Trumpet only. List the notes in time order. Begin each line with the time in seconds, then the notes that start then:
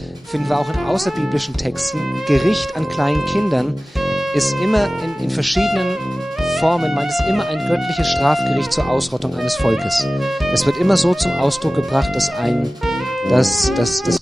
0.27 A#4
0.35 A4
0.76 F4 F#4
0.84 F4
0.92 A4
1.74 C#5
1.93 C5
2.13 C5
2.24 C#5
2.73 C5
3.97 C#5
4.37 C#5
4.48 C5
4.79 A#4
5.01 A4
5.56 F5
5.76 C#5
5.97 C5
6.17 C#5
6.37 D#5
6.58 F5
6.77 F#5
6.96 F5
7.04 F#5
7.11 F5
7.36 D#5
7.56 F5
7.77 F#5
7.96 F5
8.58 C5
8.67 A#4
8.72 C5
9.38 D#5
9.57 C#5
9.79 F5
10.00 D#5
10.19 C#5
10.40 D#5
10.60 C5
10.81 C#5
11.13 D#5
11.21 F5
11.40 C5
11.45 C#5
11.51 C5
11.61 C#5
11.89 D#5
12.01 F5
12.32 D#5
12.41 F5
12.82 A#4
13.00 C5
13.41 G#4
13.62 G4
13.72 G#4
13.82 G4
14.00 G#4
14.12 G4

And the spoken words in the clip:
finden wir auch in außerbiblischen Texten. Gericht an kleinen Kindern ist immer in, in verschiedenen Formen, meint es immer ein göttliches Strafgericht zur Ausrottung eines Volkes. Das wird immer so zum Ausdruck gebracht, dass, ein, dass, dass, dass